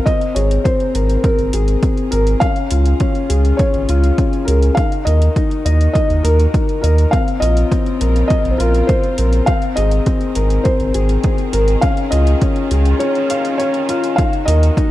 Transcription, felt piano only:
0.06 0.36 D#5 medium
0.35 0.66 C#5 medium
0.64 1.15 C5 medium
1.16 1.24 C5 soft
1.23 1.79 A#4 medium
2.11 2.42 A#4 medium
2.40 3.62 F5 loud
3.57 4.49 C#5 medium
4.45 4.77 A#4 medium
4.75 5.06 F5 medium
5.05 5.92 D#5 medium
5.93 6.25 D#5 medium
6.23 6.79 A#4 medium
6.81 7.13 A#4 medium
7.11 7.42 F5 medium
7.40 8.26 D#5 medium
8.28 8.52 D#5 medium
8.51 8.59 C5 medium
8.58 8.89 A#4 medium
8.87 9.49 C5 medium
9.46 9.77 F5 loud
9.76 10.67 D#5 medium
10.64 11.55 C5 medium
11.53 11.84 A#4 medium
11.81 12.13 F5 medium
12.11 12.66 D#5 medium
12.99 13.56 C#5 medium
13.58 14.19 C#5 medium
14.16 14.48 F5 medium
14.46 14.90 D#5 medium

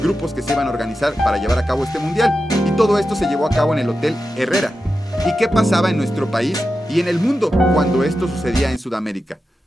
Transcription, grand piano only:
0.00 1.47 G#3 soft
0.00 1.49 C4 soft
0.00 1.51 D4 soft
0.00 1.53 F4 soft
0.00 0.46 D5 medium
0.49 1.20 F5 medium
1.19 2.19 G5 medium
2.21 3.17 G5 medium
2.50 5.50 G3 soft
2.50 5.53 A#3 soft
2.50 5.53 C4 soft
2.50 5.53 F4 soft
3.23 3.54 F5 medium
3.55 5.11 D#5 medium
5.13 5.22 D#5 medium
5.25 6.19 F5 medium
5.51 7.53 G3 soft
5.51 7.54 A3 soft
5.51 7.53 C4 soft
5.56 7.55 D#4 soft
6.58 7.59 D#5 medium
7.52 8.76 F#3 soft
7.52 8.76 A#3 soft
7.52 8.76 C4 soft
7.56 8.76 F3 medium
7.56 8.76 F#5 medium

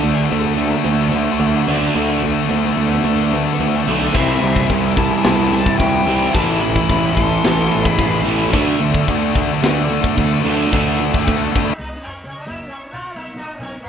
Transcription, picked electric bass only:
0.03 0.24 D2 medium
0.32 0.73 D2 loud
0.85 1.27 D2 medium
1.40 1.61 D2 medium
1.68 1.89 D2 medium
1.95 2.37 D2 loud
2.51 2.71 D2 medium
2.77 2.98 D2 medium
3.04 3.46 D2 loud
3.60 3.81 D2 medium
3.87 4.08 B1 medium
4.15 4.36 C2 loud
4.42 4.63 C2 medium
4.70 5.11 C2 medium
5.25 5.66 C2 medium
5.80 6.00 C2 medium
6.06 6.27 C2 medium
6.35 6.76 A1 loud
6.90 7.10 A1 medium
7.17 7.37 A1 medium
7.45 7.86 A1 medium
7.98 8.19 A1 medium
8.27 8.53 A1 loud
8.53 8.74 D2 loud
8.80 9.01 D2 medium
9.09 9.50 D2 medium
9.63 10.04 D2 loud
10.18 10.39 D2 medium
10.45 10.66 D2 medium
10.73 11.14 D2 loud
11.28 11.48 D2 loud
11.56 11.74 D2 medium

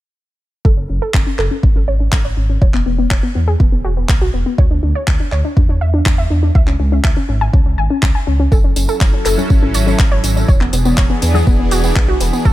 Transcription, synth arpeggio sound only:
0.65 0.73 A4 medium
0.77 0.85 C#4 medium
0.89 0.97 C#4 medium
1.02 1.10 A4 medium
1.14 1.22 C#4 medium
1.26 1.34 C#4 medium
1.39 1.47 A4 medium
1.51 1.59 C#4 medium
1.63 1.71 C#4 medium
1.76 1.84 C#4 medium
1.88 1.96 C#5 medium
2.00 2.08 C#4 medium
2.12 2.20 C#4 medium
2.25 2.33 C#5 medium
2.37 2.45 C#4 medium
2.49 2.57 C#4 medium
2.62 2.70 C#5 medium
2.74 2.82 B3 medium
2.86 2.94 B3 medium
2.98 3.06 B3 medium
3.11 3.19 C#5 medium
3.23 3.31 B3 medium
3.35 3.43 B3 medium
3.48 3.56 G#4 medium
3.60 3.68 B3 medium
3.72 3.80 B3 medium
3.84 3.93 F#4 medium
3.97 4.05 B3 medium
4.09 4.17 B3 medium
4.21 4.29 F#4 medium
4.34 4.42 B3 medium
4.46 4.54 B3 medium
4.58 4.66 C#5 medium
4.71 4.79 D4 medium
4.83 4.91 D4 medium
4.95 5.03 C#5 medium
5.07 5.15 D4 medium
5.20 5.28 D4 medium
5.32 5.40 C#5 medium
5.44 5.52 D4 medium
5.57 5.65 D4 medium
5.69 5.77 D4 medium
5.81 5.89 E5 medium
5.94 6.02 D4 medium
6.06 6.14 D4 medium
6.18 6.26 E5 medium
6.30 6.38 D4 medium
6.43 6.51 D4 medium
6.55 6.63 E5 medium
6.67 6.75 C#4 medium
6.80 6.88 C#4 medium
6.92 7.00 C#4 medium
7.04 7.12 E5 medium
7.17 7.25 C#4 medium
7.29 7.37 C#4 medium
7.41 7.49 G#5 medium
7.53 7.61 C#4 medium
7.66 7.74 C#4 medium
7.78 7.86 G#5 medium
7.90 7.98 C#4 medium
8.03 8.11 C#4 medium
8.15 8.23 G#5 medium
8.27 8.35 C#4 medium
8.40 8.47 C#4 medium
8.52 8.60 A4 medium
8.64 8.72 C#4 medium
8.76 8.84 C#4 medium
8.89 8.97 A4 medium
9.01 9.09 C#4 medium
9.13 9.21 C#4 medium
9.26 9.34 A4 medium
9.38 9.46 C#4 medium
9.50 9.58 C#4 medium
9.62 9.70 C#4 medium
9.75 9.83 C#5 medium
9.87 9.95 C#4 medium
9.99 10.07 C#4 medium
10.12 10.20 C#5 medium
10.24 10.32 C#4 medium
10.36 10.44 C#4 medium
10.48 10.56 C#5 medium
10.61 10.69 B3 medium
10.73 10.81 B3 medium
10.85 10.93 B3 medium
10.98 11.06 C#5 medium
11.10 11.18 B3 medium
11.22 11.30 B3 medium
11.35 11.43 G#4 medium
11.47 11.55 B3 medium
11.59 11.67 B3 medium
11.72 11.80 F#4 medium
11.84 11.92 B3 medium
11.96 12.04 B3 medium
12.08 12.16 F#4 medium
12.21 12.29 B3 medium
12.33 12.41 B3 medium
12.45 12.53 A4 loud

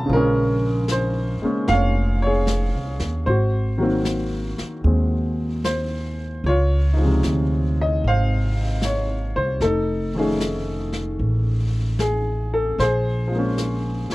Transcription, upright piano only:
0.00 0.10 D#3 soft
0.00 0.11 G#3 soft
0.00 0.11 A3 soft
0.00 0.12 C#4 medium
0.00 0.12 D#5 medium
0.00 0.13 G#5 medium
0.00 0.11 A5 medium
0.00 0.12 B5 loud
0.06 3.24 C#3 medium
0.06 3.26 F3 medium
0.13 1.40 G#3 medium
0.13 1.43 C#4 medium
0.13 0.87 A#4 medium
0.92 1.72 C5 medium
1.42 3.26 G#3 soft
1.42 3.27 A#3 soft
1.42 3.28 C#4 soft
1.68 2.18 F5 medium
1.73 2.21 C#5 medium
2.22 3.23 C#5 medium
2.27 3.25 G#4 medium
3.26 5.62 F#4 medium
3.26 5.61 C5 medium
3.78 6.44 D#3 medium
3.78 6.44 F#3 soft
3.78 6.45 A#3 soft
3.83 4.85 C4 medium
4.84 6.44 G#3 soft
4.84 6.46 C4 soft
5.65 6.47 C5 medium
6.46 8.01 F4 medium
6.46 7.21 C#5 medium
6.93 9.61 F3 soft
6.93 9.60 D#4 soft
7.01 9.63 G#3 soft
7.05 9.65 C3 medium
7.81 8.04 D#5 medium
8.08 9.35 C5 medium
8.08 8.87 F5 medium
8.85 9.34 C#5 medium
9.36 9.63 C5 medium
9.62 10.18 D#4 medium
9.62 10.12 A4 medium
10.14 12.78 D#3 soft
10.14 12.79 F3 soft
10.14 12.80 A3 soft
10.14 11.18 G#4 medium
10.19 12.80 C#4 soft
10.19 11.72 D#4 soft
12.00 12.49 G#4 medium
12.54 12.80 A4 medium
12.80 14.14 G#4 medium
12.80 13.54 C5 medium
13.28 14.14 F3 soft
13.28 14.14 G#3 soft
13.35 14.14 A#3 soft
13.35 14.14 C#4 medium

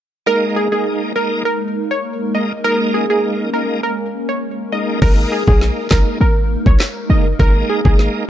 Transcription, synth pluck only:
0.27 0.40 A#4 loud
0.56 0.69 G#4 medium
0.72 0.84 G#4 medium
1.16 1.29 A#4 medium
1.45 1.58 A#4 medium
1.91 2.02 C#5 medium
2.35 2.48 D#5 medium
2.64 2.77 A#4 loud
2.94 3.07 G#4 medium
3.10 3.21 G#4 medium
3.54 3.67 A#4 medium
3.83 3.96 A#4 medium
4.29 4.40 C#5 medium
4.72 4.85 D#5 medium
5.02 5.15 A#4 loud
5.32 5.45 G#4 medium
5.48 5.59 G#4 medium
5.91 6.04 A#4 medium
6.21 6.34 A#4 medium
6.67 6.78 C#5 medium
7.10 7.23 D#5 medium
7.40 7.53 A#4 loud
7.70 7.82 G#4 medium
7.85 7.97 G#4 medium

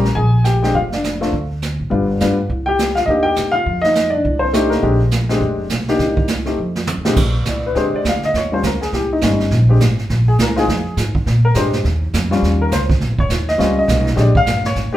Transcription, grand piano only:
0.00 0.15 A#4 medium
0.00 0.17 A#5 medium
0.15 0.44 G#4 medium
0.15 0.43 G#5 loud
0.44 0.62 G4 medium
0.44 0.62 G5 medium
0.63 0.73 G#3 medium
0.63 0.73 C4 medium
0.63 0.73 D4 medium
0.63 0.74 G4 medium
0.63 0.75 G5 medium
0.75 0.81 F4 medium
0.75 0.80 F5 medium
0.94 1.20 D4 medium
0.94 1.31 D5 medium
1.21 1.31 A3 medium
1.21 1.31 C4 medium
1.21 1.32 D4 medium
1.21 1.32 F4 medium
1.90 2.19 G3 medium
1.90 2.19 B3 medium
1.90 2.19 D4 medium
1.90 2.19 F4 medium
2.21 2.37 G3 medium
2.21 2.37 B3 medium
2.21 2.37 D4 medium
2.21 2.37 F4 medium
2.66 2.95 G4 medium
2.66 2.94 G5 loud
2.95 3.03 F4 medium
2.95 3.00 F5 medium
3.06 3.52 A#3 medium
3.06 3.52 D4 soft
3.06 3.52 D#4 medium
3.06 3.23 D#5 medium
3.10 3.24 G4 medium
3.23 3.53 G4 medium
3.23 3.55 G5 loud
3.52 3.82 F4 medium
3.52 3.84 F5 loud
3.82 4.12 D#4 medium
3.82 4.10 D#5 loud
4.10 4.39 D5 medium
4.14 4.41 D4 medium
4.39 4.71 C5 medium
4.44 4.71 C4 medium
4.53 4.83 A3 medium
4.53 4.82 D4 medium
4.53 4.83 D#4 medium
4.53 4.82 G4 medium
4.70 5.56 A#3 medium
4.70 5.55 A#4 medium
4.83 4.99 G#3 medium
4.83 4.99 C4 medium
4.83 4.99 D4 medium
4.83 4.99 G4 medium
5.29 5.68 G#3 medium
5.29 5.69 C4 medium
5.29 5.69 D4 medium
5.29 5.69 G4 medium
5.89 6.27 A#3 medium
5.89 6.27 D4 medium
5.89 6.27 D#4 medium
5.89 6.28 G4 medium
6.46 6.57 A3 medium
6.46 6.57 C4 soft
6.46 6.57 D#4 soft
6.46 6.58 G4 medium
7.05 7.16 A#2 medium
7.05 7.16 G#3 medium
7.05 7.16 C4 medium
7.05 7.16 D4 medium
7.05 7.16 G4 medium
7.49 7.65 D5 medium
7.67 7.77 B4 medium
7.75 8.19 G#3 medium
7.75 8.19 C4 medium
7.75 8.19 D4 medium
7.75 8.20 G4 medium
7.75 7.94 C5 medium
7.96 8.06 D5 medium
8.09 8.24 F5 medium
8.25 8.35 D#5 medium
8.37 8.53 C#5 medium
8.52 8.62 G3 medium
8.52 8.62 C4 medium
8.52 8.62 C#4 soft
8.52 8.63 F4 medium
8.52 8.64 C5 medium
8.66 8.82 A#4 medium
8.82 8.92 G#4 medium
8.94 9.11 G4 medium
9.13 9.19 D#4 medium
9.22 9.51 G3 medium
9.22 9.51 C4 soft
9.22 9.52 C#4 medium
9.22 9.52 D#4 medium
9.69 9.79 G#3 medium
9.69 9.80 C4 medium
9.69 9.80 D4 medium
9.69 9.80 G4 medium
10.28 10.39 G#4 medium
10.42 10.58 A#4 medium
10.56 10.67 G#3 medium
10.56 10.66 C4 medium
10.56 10.67 D#4 medium
10.56 10.67 F4 medium
10.56 10.95 G#4 medium
11.45 11.55 A#4 medium
11.55 11.84 G#3 medium
11.55 11.84 C4 medium
11.55 11.85 D4 medium
11.55 11.85 G4 medium
11.55 11.73 C5 medium
12.31 12.69 G3 medium
12.31 12.70 C4 medium
12.31 12.70 C#4 medium
12.31 12.70 F4 medium
12.62 12.72 A#4 medium
12.73 12.83 C5 medium
13.20 13.47 C#5 medium
13.49 13.76 D#5 medium
13.58 14.02 G3 medium
13.58 14.02 C4 medium
13.58 14.02 C#4 medium
13.58 14.03 F4 medium
13.79 14.16 D#5 medium
14.16 14.33 G#3 medium
14.16 14.33 C4 medium
14.16 14.33 D4 medium
14.16 14.33 G4 medium
14.16 14.19 C#5 medium
14.21 14.37 D5 medium
14.37 14.63 F5 loud
14.66 14.93 C#5 medium
14.93 14.97 G#3 medium
14.93 14.97 C4 medium
14.93 14.97 D4 medium
14.93 14.97 G4 medium

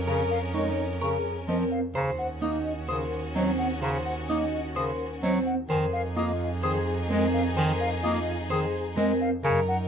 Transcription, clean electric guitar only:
0.08 0.38 A#4 medium
0.54 0.84 D#4 medium
1.01 1.31 A#4 medium
1.49 1.78 C4 medium
1.95 2.25 C5 medium
2.42 2.72 D#4 medium
2.89 3.19 C5 medium
3.36 3.66 C4 medium
3.83 4.13 C5 medium
4.30 4.60 D#4 medium
4.76 5.06 C5 medium
5.23 5.53 C4 medium
5.70 6.00 C5 medium
6.17 6.47 F4 medium
6.63 6.94 C5 medium
7.10 7.41 C4 medium
7.57 7.87 C5 medium
8.03 8.34 F4 medium
8.50 8.81 C5 medium
8.97 9.28 C4 medium
9.45 9.75 A#4 medium

